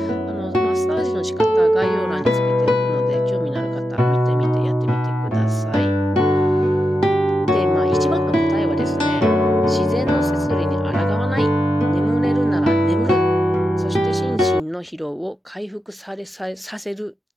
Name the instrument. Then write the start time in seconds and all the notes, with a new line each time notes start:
nylon-string guitar
Already playing: F#2 A3 E4
0.09 B3
0.55 F#4
0.97 B3
1.40 A4
1.82 F#3
2.25 B2 G3 E4 B4
2.68 B4
3.13 E4
3.55 E4
3.98 B2 F#4
4.43 D#4
4.88 B2
5.31 A2
5.74 G2 D4
6.16 D3 F#4
6.63 B3
7.03 G4
7.48 F#2 F#4
7.92 D3
8.34 E4
8.79 B3
9.00 D4
9.21 F#2 D3 A3 B3 F#4
9.63 D3
10.07 E2 D4
10.50 F#2
10.93 G2 B3
11.37 D3
11.81 B3
12.24 G4
12.66 G2 E4
13.09 E3 F#4
13.54 G3
13.95 G4
14.39 F#2 F#4